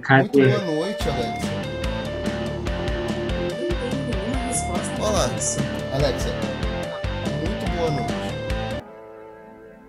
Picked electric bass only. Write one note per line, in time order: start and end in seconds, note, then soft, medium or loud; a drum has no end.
1.01 1.20 D1 medium
1.21 1.41 D1 medium
1.42 1.62 G1 medium
1.63 1.83 D1 medium
1.84 2.03 A1 medium
2.04 2.24 D1 medium
2.25 2.45 D1 medium
2.46 2.65 D1 medium
2.67 2.87 F1 medium
2.88 3.27 D1 medium
3.30 3.49 F1 medium
3.50 muted picked electric bass stroke soft
3.71 3.91 G1 medium
3.91 4.11 D1 medium
4.13 4.32 A1 medium
4.34 4.53 D1 loud
4.55 4.74 D1 medium
4.75 4.94 G1 medium
4.96 5.16 D1 medium
5.17 5.36 A1 medium
5.38 5.57 D1 medium
5.59 5.78 D1 medium
5.79 5.98 D1 medium
6.01 6.20 F1 medium
6.21 6.60 D1 medium
6.63 6.82 F1 medium
6.85 muted picked electric bass stroke soft
7.04 7.23 G1 medium
7.26 7.45 D1 medium
7.46 7.65 A1 medium
7.67 7.86 D1 medium
7.88 8.07 D1 medium
8.08 8.28 G1 loud
8.29 8.48 D1 medium
8.50 8.69 A1 medium
8.71 8.80 D1 medium